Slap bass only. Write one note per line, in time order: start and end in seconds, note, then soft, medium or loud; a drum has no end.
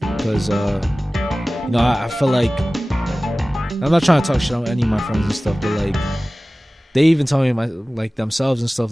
0.03 0.16 D2 medium
0.20 muted slap bass stroke medium
0.35 0.49 G1 medium
0.67 0.81 F1 medium
0.83 1.10 G1 medium
1.31 1.44 A#1 medium
1.63 muted slap bass stroke soft
1.78 1.92 G1 medium
2.43 muted slap bass stroke soft
2.59 2.72 G1 loud
2.91 3.04 A#1 medium
3.07 3.23 G1 loud
3.23 3.39 F1 medium
3.39 3.66 G1 loud
3.87 muted slap bass stroke soft
4.19 muted slap bass stroke soft
4.35 4.48 G1 medium
4.67 muted slap bass stroke soft
4.82 4.96 D2 medium
5.14 5.28 D2 medium
5.31 muted slap bass stroke soft
5.46 5.60 G1 medium
5.79 5.92 F1 medium
5.95 6.24 G1 medium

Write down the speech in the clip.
cause uh, you know, I, I feel like I'm not trying to talk shit on any of my friends and stuff, but like they even tell me my like themselves and stuff.